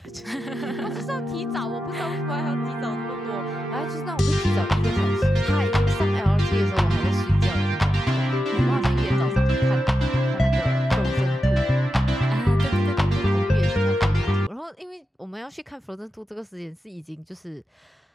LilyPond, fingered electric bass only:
\new Staff \with { instrumentName = "Fingered electric bass" } { \clef bass \time 4/4 \key g \dorian \tempo 4 = 116 r1 | r1 | g,,8 g,8 g,,8 g,8 g,,8 g,8 g,,8 g,8 | g,,8 g,8 g,,8 g,8 g,,8 g,8 g,,8 c8~ |
c8 c8 c,8 c8 c,8 c8 c,8 c8 | c,8 c8 c,8 c8 c,8 c8 c,8 c8 | g,,8 g,8 g,,8 g,8 g,,8 g,8 g,,8 g,8 | }